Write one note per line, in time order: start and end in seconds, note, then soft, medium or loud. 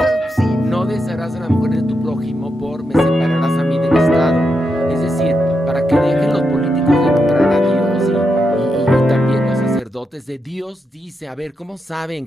0.00 2.18 D#5 loud
0.37 1.45 B2 medium
0.37 1.45 D#3 medium
0.37 1.46 A3 medium
1.49 1.83 B2 soft
1.49 1.83 D#3 soft
1.49 1.83 A3 soft
2.94 3.81 E3 medium
2.94 5.91 E3 medium
2.94 3.81 B3 medium
2.94 3.82 G#4 medium
2.94 5.91 C#5 medium
2.98 5.91 B3 medium
2.98 5.91 G#4 medium
2.98 3.83 C#5 medium
3.91 4.06 E3 medium
3.91 4.07 B3 medium
3.91 4.08 G#4 medium
3.96 4.08 D#5 loud
4.07 5.44 E3 medium
4.07 5.44 B3 medium
4.07 5.45 G#4 medium
4.12 5.46 E5 medium
4.81 5.17 C#5 medium
5.19 5.39 C#5 medium
5.19 5.40 E5 medium
5.40 5.91 C#5 medium
5.91 6.77 D3 medium
5.91 8.88 F3 medium
5.91 7.41 C4 medium
5.91 6.78 D4 medium
5.91 6.79 F4 medium
5.91 7.41 A4 medium
5.91 8.88 D5 loud
5.96 6.80 C5 medium
6.87 7.01 D3 medium
6.87 7.03 D4 medium
6.87 7.04 F4 medium
6.92 7.05 B4 loud
7.02 7.41 D3 medium
7.02 7.40 D4 medium
7.02 7.41 F4 medium
7.07 7.43 D5 medium
7.40 8.76 G3 medium
7.40 8.89 B3 medium
7.40 8.77 D4 medium
7.40 8.78 F4 medium
7.40 8.89 G4 medium
7.44 7.51 A4 medium
7.51 8.82 B4 medium
8.00 8.16 G4 medium
8.00 8.14 B4 medium
8.15 8.36 B4 medium
8.15 8.36 D5 medium
8.37 8.52 D5 medium
8.37 8.52 F5 medium
8.52 8.74 A4 medium
8.52 8.73 C#5 medium
8.74 9.10 B4 medium
8.74 9.10 D5 medium
8.87 9.73 C3 medium
8.87 9.79 G3 medium
8.87 9.74 A3 medium
8.87 9.79 C4 medium
8.87 9.75 E4 medium
8.87 9.79 A4 medium
8.87 9.79 E5 loud
8.92 9.76 C5 medium